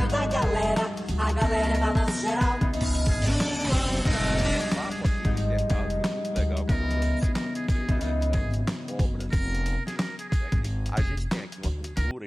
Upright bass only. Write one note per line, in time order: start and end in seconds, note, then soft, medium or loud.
0.00 0.33 G#1 medium
0.43 0.68 F1 medium
1.09 1.34 D2 medium
1.42 1.83 C#2 loud
2.61 3.08 C#2 medium
3.07 3.32 G#1 medium
3.72 3.98 F#1 medium
4.06 4.47 F1 loud
5.25 5.60 G#1 medium
5.70 5.96 F1 medium
6.37 6.62 D2 medium
6.69 7.11 C#2 loud
7.89 8.36 C#2 medium
8.34 8.60 G#1 medium
8.99 9.25 F#1 medium
9.33 9.74 F1 loud
10.52 10.88 G#1 medium
10.98 11.23 F1 medium
11.64 11.89 D2 medium
11.97 12.11 C#2 loud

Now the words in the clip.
é da galera, a galera é balanço geral. O papo aqui do intervalo foi muito legal com a doutora Simone Freitas, né, a gente falando sobre cobras. Né, que a gente tem aqui uma cultura